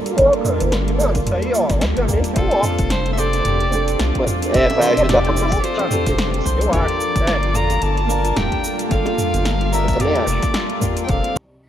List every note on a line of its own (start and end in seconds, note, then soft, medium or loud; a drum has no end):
0.00 2.32 G3 medium
0.00 0.14 A#3 loud
0.00 2.32 A#3 loud
0.00 0.15 D4 medium
0.00 0.16 F4 medium
0.00 2.32 F4 medium
0.00 0.17 A4 loud
0.00 11.05 A4 medium
0.06 closed hi-hat soft
0.06 cabasa soft
0.15 0.30 G1 loud
0.15 0.96 A#3 loud
0.15 0.97 D4 medium
0.15 0.98 F4 medium
0.15 kick loud
0.15 closed hi-hat medium
0.15 cabasa soft
0.21 0.99 A4 loud
0.33 closed hi-hat soft
0.45 mid tom medium
0.45 cabasa medium
0.60 1.23 G1 medium
0.60 closed hi-hat soft
0.60 cabasa soft
0.72 snare loud
0.72 closed hi-hat medium
0.72 cabasa soft
0.88 closed hi-hat soft
0.99 1.51 A#3 medium
0.99 1.52 D4 medium
0.99 1.52 F4 medium
0.99 1.53 A4 medium
0.99 cabasa medium
1.15 kick loud
1.15 closed hi-hat soft
1.15 cabasa soft
1.27 closed hi-hat medium
1.27 mid tom medium
1.27 cabasa soft
1.42 closed hi-hat soft
1.54 cabasa medium
1.70 1.83 G1 medium
1.70 kick loud
1.70 snare soft
1.70 closed hi-hat soft
1.70 cabasa soft
1.81 1.94 D2 medium
1.81 snare medium
1.81 closed hi-hat medium
1.81 cabasa soft
1.97 2.07 G1 medium
1.97 closed hi-hat soft
2.08 2.21 D2 medium
2.08 2.33 A#3 loud
2.08 2.33 D4 medium
2.08 2.34 F4 medium
2.08 2.34 G4 loud
2.08 kick medium
2.08 mid tom medium
2.08 cabasa medium
2.24 closed hi-hat soft
2.24 cabasa soft
2.33 2.49 F1 loud
2.33 6.69 F3 medium
2.33 3.14 C4 medium
2.33 3.15 D4 medium
2.33 6.69 D4 medium
2.33 2.62 F4 medium
2.33 4.52 G4 medium
2.33 3.16 G4 medium
2.33 kick loud
2.33 closed hi-hat medium
2.33 cabasa soft
2.38 2.88 A4 medium
2.38 3.16 A4 loud
2.51 closed hi-hat soft
2.63 2.89 F4 medium
2.63 mid tom medium
2.63 cabasa medium
2.79 3.41 F1 medium
2.79 kick loud
2.79 closed hi-hat soft
2.79 cabasa soft
2.90 3.11 C5 loud
2.90 snare loud
2.90 closed hi-hat medium
2.90 cabasa soft
3.06 closed hi-hat soft
3.13 3.68 C4 medium
3.13 3.21 E5 medium
3.17 3.69 D4 medium
3.17 3.70 G4 medium
3.17 3.70 A4 medium
3.17 3.43 C5 loud
3.17 4.28 D5 loud
3.17 cabasa medium
3.33 closed hi-hat soft
3.33 high bongo soft
3.33 cabasa soft
3.45 3.96 F1 loud
3.45 3.70 G4 medium
3.45 closed hi-hat medium
3.45 mid tom medium
3.45 cabasa soft
3.60 closed hi-hat soft
3.70 4.50 C4 loud
3.70 4.51 D4 medium
3.70 4.52 G4 medium
3.70 cabasa medium
3.75 4.53 A4 loud
3.88 closed hi-hat soft
3.88 cabasa soft
3.99 4.12 C2 medium
3.99 4.26 F4 medium
3.99 snare loud
3.99 closed hi-hat medium
3.99 cabasa soft
4.15 kick medium
4.15 closed hi-hat soft
4.27 4.52 F4 medium
4.27 mid tom medium
4.27 cabasa medium
4.42 closed hi-hat soft
4.42 cabasa soft
4.52 4.67 F1 loud
4.52 5.32 C4 loud
4.52 5.33 D4 medium
4.52 11.05 F4 medium
4.52 5.34 G4 medium
4.52 kick loud
4.52 closed hi-hat medium
4.52 cabasa soft
4.56 5.35 A4 loud
4.56 5.00 E5 loud
4.70 closed hi-hat soft
4.70 high bongo medium
4.82 5.07 C5 loud
4.82 cabasa medium
4.97 5.60 F1 medium
4.97 closed hi-hat soft
4.97 cabasa soft
5.04 5.12 E5 medium
5.09 5.34 G4 medium
5.09 5.66 D5 loud
5.09 snare loud
5.09 closed hi-hat medium
5.09 mid tom medium
5.09 cabasa soft
5.25 closed hi-hat soft
5.35 5.87 C4 medium
5.35 5.88 D4 medium
5.35 5.88 G4 medium
5.35 5.89 A4 medium
5.35 cabasa medium
5.52 kick loud
5.52 closed hi-hat soft
5.52 cabasa soft
5.64 5.90 F4 medium
5.64 6.46 C5 medium
5.64 closed hi-hat medium
5.64 cabasa soft
5.79 closed hi-hat soft
5.79 high bongo medium
5.88 6.68 C4 loud
5.88 6.69 D4 medium
5.88 6.16 F4 medium
5.88 6.70 G4 medium
5.88 mid tom medium
5.88 cabasa medium
5.94 6.71 A4 loud
6.06 6.41 F1 medium
6.06 kick loud
6.06 snare soft
6.06 closed hi-hat soft
6.06 cabasa medium
6.18 snare loud
6.18 closed hi-hat medium
6.18 cabasa soft
6.34 closed hi-hat soft
6.46 6.68 C2 medium
6.46 6.70 C5 loud
6.46 kick medium
6.46 cabasa medium
6.61 closed hi-hat soft
6.61 cabasa soft
6.70 6.85 G1 loud
6.70 11.05 G3 medium
6.70 7.50 A#3 loud
6.70 11.05 A#3 loud
6.70 7.51 D4 medium
6.70 7.52 F4 medium
6.70 6.98 G4 medium
6.70 7.57 D5 loud
6.70 kick loud
6.70 closed hi-hat medium
6.70 mid tom medium
6.70 cabasa soft
6.75 7.53 A4 loud
6.88 closed hi-hat soft
7.01 cabasa medium
7.16 7.78 G1 loud
7.16 kick loud
7.16 closed hi-hat soft
7.16 cabasa soft
7.27 7.53 F4 medium
7.27 snare loud
7.27 closed hi-hat medium
7.27 cabasa soft
7.43 closed hi-hat soft
7.53 8.05 A#3 medium
7.53 8.06 D4 medium
7.53 7.79 F4 medium
7.53 8.07 F4 medium
7.53 8.07 A4 medium
7.53 7.84 A#5 loud
7.53 mid tom medium
7.53 cabasa medium
7.70 closed hi-hat soft
7.70 high bongo soft
7.70 cabasa soft
7.82 8.32 G1 loud
7.82 8.39 A5 loud
7.82 closed hi-hat soft
7.82 cabasa soft
7.97 closed hi-hat soft
8.06 8.87 A#3 loud
8.06 8.88 D4 medium
8.06 8.89 F4 medium
8.06 8.34 A#4 loud
8.06 cabasa medium
8.12 8.89 A5 loud
8.25 closed hi-hat soft
8.25 cabasa soft
8.37 8.49 D1 medium
8.37 8.61 G4 medium
8.37 8.80 G5 loud
8.37 snare medium
8.37 closed hi-hat medium
8.37 mid tom medium
8.37 cabasa soft
8.52 kick medium
8.52 closed hi-hat soft
8.64 cabasa medium
8.79 closed hi-hat soft
8.79 cabasa soft
8.88 9.03 G1 medium
8.88 9.69 A#3 medium
8.88 9.70 D4 medium
8.88 9.17 F4 medium
8.88 9.70 F4 medium
8.88 kick loud
8.88 closed hi-hat medium
8.88 cabasa soft
8.92 9.71 A4 loud
8.92 9.76 F5 loud
9.06 closed hi-hat soft
9.06 high bongo medium
9.18 9.43 F4 medium
9.18 mid tom medium
9.18 cabasa medium
9.34 9.96 G1 medium
9.34 closed hi-hat soft
9.34 cabasa soft
9.45 snare loud
9.45 closed hi-hat medium
9.45 cabasa soft
9.61 closed hi-hat soft
9.71 10.24 A#3 medium
9.71 10.24 D4 medium
9.71 10.25 F4 medium
9.71 9.98 A#4 loud
9.71 10.03 E5 medium
9.71 10.25 A5 medium
9.71 cabasa medium
9.88 kick loud
9.88 closed hi-hat soft
9.88 cabasa soft
10.00 10.25 G4 medium
10.00 10.83 D5 medium
10.00 closed hi-hat medium
10.00 mid tom medium
10.00 cabasa soft
10.15 closed hi-hat soft
10.15 high bongo soft
10.27 10.39 F1 medium
10.27 cabasa medium
10.43 kick loud
10.43 snare soft
10.43 closed hi-hat soft
10.43 cabasa soft
10.54 10.81 F4 medium
10.54 snare medium
10.54 closed hi-hat soft
10.54 cabasa soft
10.70 closed hi-hat soft
10.80 11.06 A#3 medium
10.80 11.06 D4 medium
10.80 11.07 F4 medium
10.80 11.06 F4 medium
10.80 11.07 G4 medium
10.80 kick medium
10.80 mid tom medium
10.80 cabasa medium
10.97 closed hi-hat soft
10.97 cabasa soft
11.04 11.37 C4 loud
11.04 11.12 G5 medium
11.08 11.21 F1 loud
11.08 11.37 D4 medium
11.08 11.37 G4 medium
11.08 11.37 A4 loud
11.08 11.37 F5 loud
11.08 kick loud
11.08 closed hi-hat medium
11.08 cabasa soft
11.24 closed hi-hat soft